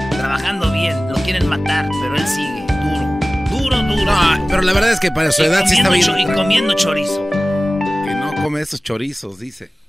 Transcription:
Already playing: picked electric bass C2, steel-string acoustic guitar C3 G3 C4 E4 G4, pedal steel guitar A5
0.11 steel-string acoustic guitar G3 C4 E4 G4, pedal steel guitar G5, snare, closed hi-hat
0.38 steel-string acoustic guitar C4 E4 G4, closed hi-hat
0.62 picked electric bass G2, steel-string acoustic guitar C3 G3 C4 E4 G4, pedal steel guitar E5, kick, closed hi-hat
0.90 closed hi-hat
1.15 picked electric bass C2, steel-string acoustic guitar G3 C4 E4 G4, snare, closed hi-hat
1.41 picked electric bass G1, steel-string acoustic guitar G2 D3 G3 B3 D4 A4, kick, snare, closed hi-hat
1.66 pedal steel guitar G5, closed hi-hat
1.90 steel-string acoustic guitar B3 D4 A4, pedal steel guitar B5, closed hi-hat
1.95 steel-string acoustic guitar G3
2.18 steel-string acoustic guitar G3 B3 D4 A4, pedal steel guitar A5, snare, closed hi-hat
2.43 steel-string acoustic guitar G3 B3 D4 A4, closed hi-hat
2.68 picked electric bass D2, steel-string acoustic guitar G2 D3 G3 B3 D4 A4, pedal steel guitar G5, kick, closed hi-hat
2.95 closed hi-hat
3.21 picked electric bass C#2, steel-string acoustic guitar G3 B3 D4 A4, pedal steel guitar G5, snare, closed hi-hat
3.34 kick
3.46 kick, snare, closed hi-hat
3.59 kick
3.71 picked electric bass D2, steel-string acoustic guitar D3 A3 D4 F#4 A4, pedal steel guitar F#5, kick, closed hi-hat
3.97 steel-string acoustic guitar D4 F#4 A4, pedal steel guitar A5, snare, closed hi-hat
4.22 steel-string acoustic guitar A3 D4 F#4 A4, snare, closed hi-hat
4.48 steel-string acoustic guitar D4 F#4 A4, pedal steel guitar G5, closed hi-hat
4.73 pedal steel guitar F#5, kick, crash
5.26 pedal steel guitar D5
5.50 pedal steel guitar F#5
5.77 steel-string acoustic guitar G2 D3 G3 D4 G4 B4, pedal steel guitar G5
6.03 steel-string acoustic guitar G3 D4 G4 B4, pedal steel guitar F#5
6.27 steel-string acoustic guitar G2 D3 G3 D4 G4 B4, pedal steel guitar E5
6.55 steel-string acoustic guitar G3 D4 G4 B4, pedal steel guitar D5
6.79 steel-string acoustic guitar G3 D4 G4 B4
7.08 steel-string acoustic guitar G3 D4 G4 B4
7.32 steel-string acoustic guitar G2 D3 G3 D4 G4 B4, pedal steel guitar D5
7.81 steel-string acoustic guitar G2, pedal steel guitar A5
7.85 steel-string acoustic guitar D3 G3 D4 G4 B4
8.07 steel-string acoustic guitar G3 D4 G4 B4, pedal steel guitar G5
8.32 steel-string acoustic guitar G2 D4, pedal steel guitar G5
8.36 steel-string acoustic guitar D3 G3 G4 B4

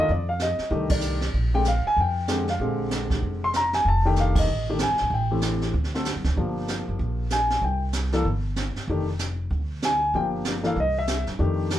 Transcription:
0.09 upright bass F2, grand piano D5, brush sweep, kick
0.29 grand piano F5
0.39 grand piano D#5, snare, hi-hat pedal
0.58 muted upright bass stroke, snare
0.70 upright bass C2, grand piano D#3 A3 D4 G4, brush sweep, kick
0.90 grand piano D5, kick, ride
1.01 hi-hat pedal
1.21 snare
1.34 upright bass A#1, brush sweep, kick
1.54 grand piano D3 G#3 C4 G4 G5
1.65 grand piano F5, snare, hi-hat pedal
1.87 grand piano G#5
1.97 upright bass F2, grand piano G5, brush sweep, kick
2.28 grand piano D3 G#3 C4 G4, snare, hi-hat pedal
2.48 grand piano F5, snare
2.59 upright bass A#1, grand piano D3 G#3 C4 G4, brush sweep, kick
2.91 snare, hi-hat pedal
3.10 kick, snare
3.22 upright bass F1, brush sweep, kick
3.44 grand piano C6
3.53 grand piano A#5, snare, hi-hat pedal
3.73 grand piano G#5, snare
3.85 upright bass F1, grand piano A5, brush sweep, kick
4.05 grand piano D#3 A3 D4 G4 G5
4.16 grand piano F5, snare, hi-hat pedal
4.35 grand piano D#5, kick, ride
4.47 upright bass A1, brush sweep
4.70 grand piano D#3 A3 D4 G4
4.79 snare, hi-hat pedal
4.83 grand piano G#5
4.91 upright bass C2
4.97 upright bass A#1, snare
5.10 upright bass A1, brush sweep, kick
5.14 grand piano G5
5.31 grand piano E3 A3 C4 G4
5.41 snare, hi-hat pedal
5.61 snare
5.74 upright bass D2, brush sweep, kick
5.84 snare
5.95 grand piano D3 A3 C4 A4, snare
6.05 snare, hi-hat pedal
6.15 upright bass F#2
6.24 upright bass D2, kick, snare
6.37 upright bass G1, grand piano F3 A#3 D4 G4, brush sweep, kick
6.68 snare, hi-hat pedal
6.88 upright bass F#1
6.99 upright bass A#1, brush sweep, kick
7.30 grand piano G#5, snare, hi-hat pedal
7.50 snare
7.61 upright bass C2, grand piano G5, brush sweep, kick
7.93 snare, hi-hat pedal
8.12 grand piano E3 A#3 D4 A4, snare
8.25 upright bass G1, brush sweep, kick
8.56 snare, hi-hat pedal
8.76 muted upright bass stroke, snare
8.87 upright bass F1, grand piano D#3 A3 D4 G4, brush sweep, kick
9.19 snare, hi-hat pedal
9.50 upright bass D2, brush sweep, kick
9.82 grand piano G#5, snare, hi-hat pedal
10.14 upright bass G1, grand piano F3 A#3 D4 G4 G5, brush sweep, kick
10.45 snare, hi-hat pedal
10.63 grand piano E3 A#3 D4 A4 F5, snare
10.76 upright bass C2, grand piano D#5, brush sweep, kick
10.99 grand piano E5
11.07 snare, hi-hat pedal
11.27 upright bass F#2, snare
11.39 upright bass F2, grand piano D#3 A3 D4 G4, brush sweep, kick
11.70 snare, hi-hat pedal

